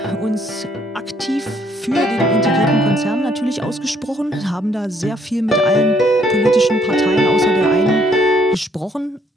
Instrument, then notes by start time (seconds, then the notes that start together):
steel-string acoustic guitar
Already playing: G3 E4
0.04 A2
0.48 G3
0.75 A2
1.19 G4
1.46 A2
1.91 G3 E4
1.96 G4
2.18 B2 G3 E4
2.44 E3 C4
2.62 C#3
2.67 D4
2.90 D3
3.62 D3
4.32 D3
5.03 D3
5.48 F#4 D5
5.75 D3 F#4
5.99 B4
6.19 F#4 A4
6.45 D3 B4
6.70 A4
6.90 D4 F#4
7.17 D3 A4
7.42 F#4
7.61 D4 E4
7.86 D3 F#4
8.12 A4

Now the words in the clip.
uns aktiv für den integrierten Konzern natürlich ausgesprochen, haben da sehr viel mit allen politischen Parteien außer der einen gesprochen,